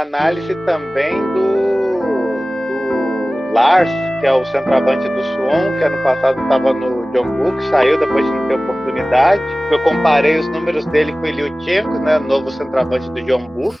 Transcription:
0, 0, Header, 1, 3, 480
1, 0, Start_track
1, 0, Key_signature, 0, "minor"
1, 0, Tempo, 896861
1, 101, Time_signature, 4, 2, 24, 8
1, 2020, Tempo, 867052
1, 4900, Tempo, 934579
1, 5860, Tempo, 970874
1, 7308, End_track
2, 0, Start_track
2, 0, Title_t, "Clarinet"
2, 0, Program_c, 0, 71
2, 99, Note_on_c, 0, 69, 53
2, 833, Note_on_c, 0, 71, 50
2, 841, Note_off_c, 0, 69, 0
2, 1038, Note_on_c, 0, 74, 33
2, 1046, Note_off_c, 0, 71, 0
2, 1074, Note_on_c, 0, 72, 60
2, 1082, Note_off_c, 0, 74, 0
2, 1777, Note_on_c, 0, 74, 50
2, 1785, Note_off_c, 0, 72, 0
2, 2015, Note_off_c, 0, 74, 0
2, 2019, Note_on_c, 0, 76, 58
2, 2257, Note_off_c, 0, 76, 0
2, 2260, Note_on_c, 0, 74, 62
2, 2975, Note_on_c, 0, 72, 67
2, 2983, Note_off_c, 0, 74, 0
2, 3445, Note_off_c, 0, 72, 0
2, 3448, Note_on_c, 0, 64, 56
2, 3774, Note_off_c, 0, 64, 0
2, 3929, Note_on_c, 0, 67, 70
2, 4655, Note_on_c, 0, 69, 52
2, 4664, Note_off_c, 0, 67, 0
2, 4904, Note_on_c, 0, 70, 67
2, 4911, Note_off_c, 0, 69, 0
2, 5614, Note_on_c, 0, 65, 50
2, 5622, Note_off_c, 0, 70, 0
2, 5818, Note_off_c, 0, 65, 0
2, 5821, Note_on_c, 0, 65, 30
2, 5858, Note_on_c, 0, 64, 43
2, 5865, Note_off_c, 0, 65, 0
2, 7299, Note_off_c, 0, 64, 0
2, 7308, End_track
3, 0, Start_track
3, 0, Title_t, "Grand piano"
3, 0, Program_c, 1, 0
3, 103, Note_on_c, 1, 33, 31
3, 198, Control_c, 1, 64, 127
3, 577, Note_off_c, 1, 33, 0
3, 592, Note_on_c, 1, 57, 25
3, 597, Note_on_c, 1, 60, 26
3, 598, Note_on_c, 1, 64, 28
3, 1053, Note_off_c, 1, 57, 0
3, 1055, Note_off_c, 1, 60, 0
3, 1056, Note_off_c, 1, 64, 0
3, 1073, Note_on_c, 1, 57, 27
3, 1075, Note_on_c, 1, 60, 27
3, 1077, Note_on_c, 1, 64, 27
3, 1526, Note_off_c, 1, 57, 0
3, 1527, Note_off_c, 1, 60, 0
3, 1528, Note_off_c, 1, 64, 0
3, 1551, Note_on_c, 1, 57, 28
3, 1552, Note_on_c, 1, 60, 27
3, 1553, Note_on_c, 1, 64, 29
3, 2001, Note_off_c, 1, 57, 0
3, 2002, Note_off_c, 1, 60, 0
3, 2002, Note_off_c, 1, 64, 0
3, 2022, Note_on_c, 1, 33, 37
3, 2031, Control_c, 1, 64, 0
3, 2133, Control_c, 1, 64, 127
3, 2490, Note_off_c, 1, 33, 0
3, 2510, Note_on_c, 1, 56, 32
3, 2512, Note_on_c, 1, 59, 33
3, 2514, Note_on_c, 1, 64, 35
3, 2962, Note_off_c, 1, 56, 0
3, 2964, Note_off_c, 1, 59, 0
3, 2965, Note_off_c, 1, 64, 0
3, 2990, Control_c, 1, 64, 0
3, 2990, Note_on_c, 1, 33, 41
3, 3090, Control_c, 1, 64, 127
3, 3446, Note_off_c, 1, 33, 0
3, 3461, Note_on_c, 1, 57, 33
3, 3462, Note_on_c, 1, 60, 32
3, 3462, Note_on_c, 1, 64, 35
3, 3911, Note_off_c, 1, 57, 0
3, 3911, Note_off_c, 1, 60, 0
3, 3912, Note_off_c, 1, 64, 0
3, 3932, Note_on_c, 1, 36, 42
3, 3940, Control_c, 1, 64, 0
3, 4041, Control_c, 1, 64, 127
3, 4396, Note_off_c, 1, 36, 0
3, 4413, Note_on_c, 1, 57, 33
3, 4414, Note_on_c, 1, 60, 32
3, 4418, Note_on_c, 1, 64, 35
3, 4881, Note_off_c, 1, 57, 0
3, 4881, Note_off_c, 1, 60, 0
3, 4883, Note_off_c, 1, 64, 0
3, 4902, Note_on_c, 1, 38, 41
3, 4910, Control_c, 1, 64, 0
3, 5006, Control_c, 1, 64, 127
3, 5357, Note_off_c, 1, 38, 0
3, 5376, Note_on_c, 1, 53, 28
3, 5378, Note_on_c, 1, 58, 26
3, 5381, Note_on_c, 1, 65, 29
3, 5843, Note_off_c, 1, 53, 0
3, 5844, Note_off_c, 1, 58, 0
3, 5846, Note_off_c, 1, 65, 0
3, 5866, Note_on_c, 1, 40, 32
3, 5871, Control_c, 1, 64, 0
3, 5947, Control_c, 1, 64, 127
3, 6337, Note_off_c, 1, 40, 0
3, 6352, Note_on_c, 1, 57, 27
3, 6354, Note_on_c, 1, 60, 26
3, 6356, Note_on_c, 1, 64, 27
3, 6805, Note_off_c, 1, 57, 0
3, 6806, Note_off_c, 1, 60, 0
3, 6807, Note_off_c, 1, 64, 0
3, 6827, Note_on_c, 1, 40, 30
3, 6834, Control_c, 1, 64, 0
3, 6909, Control_c, 1, 64, 127
3, 7288, Note_off_c, 1, 40, 0
3, 7308, End_track
0, 0, End_of_file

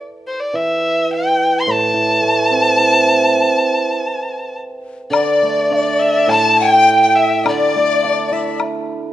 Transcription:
0, 0, Header, 1, 6, 480
1, 0, Start_track
1, 0, Tempo, 564440
1, 466, Time_signature, 4, 2, 24, 8
1, 2867, Tempo, 584795
1, 5747, Tempo, 569260
1, 7643, End_track
2, 0, Start_track
2, 0, Title_t, "Pan flute"
2, 0, Program_c, 0, 75
2, 4291, Note_on_c, 0, 74, 74
2, 5269, Note_on_c, 0, 81, 80
2, 5281, Note_off_c, 0, 74, 0
2, 5513, Note_on_c, 0, 79, 85
2, 5525, Note_off_c, 0, 81, 0
2, 6251, Note_on_c, 0, 74, 66
2, 6263, Note_off_c, 0, 79, 0
2, 7201, Note_off_c, 0, 74, 0
2, 7643, End_track
3, 0, Start_track
3, 0, Title_t, "Dizi"
3, 0, Program_c, 1, 73
3, 4311, Note_on_c, 1, 74, 70
3, 4760, Note_off_c, 1, 74, 0
3, 4819, Note_on_c, 1, 74, 62
3, 5283, Note_on_c, 1, 81, 76
3, 5295, Note_off_c, 1, 74, 0
3, 5536, Note_on_c, 1, 79, 84
3, 5549, Note_off_c, 1, 81, 0
3, 5861, Note_off_c, 1, 79, 0
3, 5866, Note_on_c, 1, 79, 74
3, 6007, Note_on_c, 1, 76, 65
3, 6019, Note_off_c, 1, 79, 0
3, 6249, Note_on_c, 1, 74, 78
3, 6261, Note_off_c, 1, 76, 0
3, 6969, Note_on_c, 1, 76, 65
3, 6981, Note_off_c, 1, 74, 0
3, 7198, Note_off_c, 1, 76, 0
3, 7643, End_track
4, 0, Start_track
4, 0, Title_t, "Erhu"
4, 0, Program_c, 2, 110
4, 233, Note_on_c, 2, 72, 69
4, 342, Note_on_c, 2, 74, 71
4, 355, Note_off_c, 2, 72, 0
4, 467, Note_on_c, 2, 76, 87
4, 479, Note_off_c, 2, 74, 0
4, 946, Note_off_c, 2, 76, 0
4, 963, Note_on_c, 2, 79, 91
4, 1364, Note_on_c, 2, 84, 75
4, 1376, Note_off_c, 2, 79, 0
4, 1465, Note_on_c, 2, 81, 93
4, 1478, Note_off_c, 2, 84, 0
4, 3844, Note_off_c, 2, 81, 0
4, 4321, Note_on_c, 2, 74, 72
4, 5018, Note_on_c, 2, 76, 84
4, 5031, Note_off_c, 2, 74, 0
4, 5261, Note_on_c, 2, 81, 98
4, 5274, Note_off_c, 2, 76, 0
4, 5489, Note_on_c, 2, 79, 95
4, 5502, Note_off_c, 2, 81, 0
4, 5973, Note_on_c, 2, 76, 83
4, 5986, Note_off_c, 2, 79, 0
4, 6224, Note_off_c, 2, 76, 0
4, 6241, Note_on_c, 2, 74, 78
4, 7162, Note_off_c, 2, 74, 0
4, 7643, End_track
5, 0, Start_track
5, 0, Title_t, "Hammered dulcimer"
5, 0, Program_c, 3, 15
5, 456, Note_on_c, 3, 52, 51
5, 1420, Note_on_c, 3, 45, 55
5, 1638, Note_off_c, 3, 52, 0
5, 1649, Note_on_c, 3, 52, 41
5, 1881, Note_on_c, 3, 57, 43
5, 2131, Note_on_c, 3, 60, 43
5, 2380, Note_on_c, 3, 64, 42
5, 2618, Note_off_c, 3, 52, 0
5, 2856, Note_off_c, 3, 57, 0
5, 2865, Note_off_c, 3, 45, 0
5, 3096, Note_off_c, 3, 60, 0
5, 3337, Note_off_c, 3, 64, 0
5, 4288, Note_on_c, 3, 50, 52
5, 4552, Note_on_c, 3, 57, 39
5, 4785, Note_on_c, 3, 62, 41
5, 5249, Note_on_c, 3, 45, 60
5, 5259, Note_off_c, 3, 50, 0
5, 5508, Note_off_c, 3, 57, 0
5, 5742, Note_off_c, 3, 62, 0
5, 6221, Note_off_c, 3, 45, 0
5, 6228, Note_on_c, 3, 50, 55
5, 6482, Note_on_c, 3, 57, 41
5, 6729, Note_on_c, 3, 62, 41
5, 6952, Note_on_c, 3, 64, 43
5, 7431, Note_off_c, 3, 57, 0
5, 7643, Note_off_c, 3, 50, 0
5, 7643, Note_off_c, 3, 62, 0
5, 7643, Note_off_c, 3, 64, 0
5, 7643, End_track
6, 0, Start_track
6, 0, Title_t, "Drums"
6, 4313, Note_on_c, 9, 76, 55
6, 4395, Note_off_c, 9, 76, 0
6, 4800, Note_on_c, 9, 77, 39
6, 4882, Note_off_c, 9, 77, 0
6, 5279, Note_on_c, 9, 76, 46
6, 5361, Note_off_c, 9, 76, 0
6, 6234, Note_on_c, 9, 76, 61
6, 6318, Note_off_c, 9, 76, 0
6, 6718, Note_on_c, 9, 77, 45
6, 6803, Note_off_c, 9, 77, 0
6, 7195, Note_on_c, 9, 76, 47
6, 7279, Note_off_c, 9, 76, 0
6, 7643, End_track
0, 0, End_of_file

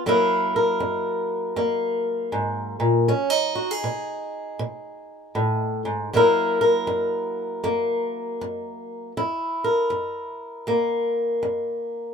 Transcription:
0, 0, Header, 1, 2, 480
1, 0, Start_track
1, 0, Tempo, 758534
1, 25, Time_signature, 4, 2, 24, 8
1, 7677, End_track
2, 0, Start_track
2, 0, Title_t, "Steel-string acoustic guitar"
2, 0, Program_c, 0, 25
2, 38, Note_on_c, 0, 42, 70
2, 42, Note_on_c, 0, 54, 62
2, 46, Note_on_c, 0, 58, 57
2, 52, Note_on_c, 0, 64, 59
2, 56, Note_on_c, 0, 70, 66
2, 340, Note_off_c, 0, 70, 0
2, 354, Note_on_c, 0, 70, 55
2, 476, Note_off_c, 0, 42, 0
2, 508, Note_on_c, 0, 42, 70
2, 951, Note_off_c, 0, 42, 0
2, 985, Note_off_c, 0, 58, 0
2, 990, Note_on_c, 0, 42, 68
2, 992, Note_on_c, 0, 58, 54
2, 1431, Note_off_c, 0, 42, 0
2, 1469, Note_on_c, 0, 44, 62
2, 1767, Note_off_c, 0, 44, 0
2, 1770, Note_on_c, 0, 46, 61
2, 1927, Note_off_c, 0, 58, 0
2, 1937, Note_off_c, 0, 64, 0
2, 1938, Note_off_c, 0, 70, 0
2, 1947, Note_off_c, 0, 46, 0
2, 1951, Note_on_c, 0, 47, 72
2, 1955, Note_on_c, 0, 61, 60
2, 2087, Note_off_c, 0, 61, 0
2, 2087, Note_on_c, 0, 63, 50
2, 2249, Note_on_c, 0, 66, 55
2, 2257, Note_off_c, 0, 54, 0
2, 2347, Note_off_c, 0, 66, 0
2, 2347, Note_on_c, 0, 68, 46
2, 2392, Note_off_c, 0, 47, 0
2, 2429, Note_on_c, 0, 47, 74
2, 2871, Note_off_c, 0, 47, 0
2, 2907, Note_on_c, 0, 47, 74
2, 3350, Note_off_c, 0, 47, 0
2, 3385, Note_on_c, 0, 45, 59
2, 3685, Note_off_c, 0, 45, 0
2, 3702, Note_on_c, 0, 44, 60
2, 3861, Note_off_c, 0, 63, 0
2, 3870, Note_off_c, 0, 68, 0
2, 3873, Note_off_c, 0, 44, 0
2, 3882, Note_on_c, 0, 42, 74
2, 3886, Note_on_c, 0, 54, 57
2, 3891, Note_on_c, 0, 58, 58
2, 3897, Note_on_c, 0, 64, 60
2, 3902, Note_on_c, 0, 70, 68
2, 4180, Note_off_c, 0, 70, 0
2, 4183, Note_on_c, 0, 70, 58
2, 4317, Note_off_c, 0, 42, 0
2, 4348, Note_on_c, 0, 42, 70
2, 4790, Note_off_c, 0, 42, 0
2, 4832, Note_on_c, 0, 42, 69
2, 4833, Note_off_c, 0, 58, 0
2, 4835, Note_on_c, 0, 58, 59
2, 5272, Note_off_c, 0, 42, 0
2, 5324, Note_on_c, 0, 42, 66
2, 5758, Note_off_c, 0, 42, 0
2, 5767, Note_off_c, 0, 58, 0
2, 5771, Note_off_c, 0, 70, 0
2, 5779, Note_off_c, 0, 64, 0
2, 5804, Note_on_c, 0, 42, 69
2, 5804, Note_on_c, 0, 64, 58
2, 5822, Note_off_c, 0, 54, 0
2, 6102, Note_on_c, 0, 70, 57
2, 6238, Note_off_c, 0, 42, 0
2, 6265, Note_on_c, 0, 42, 66
2, 6708, Note_off_c, 0, 42, 0
2, 6751, Note_on_c, 0, 42, 66
2, 6756, Note_on_c, 0, 58, 55
2, 7191, Note_off_c, 0, 42, 0
2, 7230, Note_on_c, 0, 42, 65
2, 7671, Note_off_c, 0, 42, 0
2, 7677, Note_off_c, 0, 58, 0
2, 7677, Note_off_c, 0, 64, 0
2, 7677, Note_off_c, 0, 70, 0
2, 7677, End_track
0, 0, End_of_file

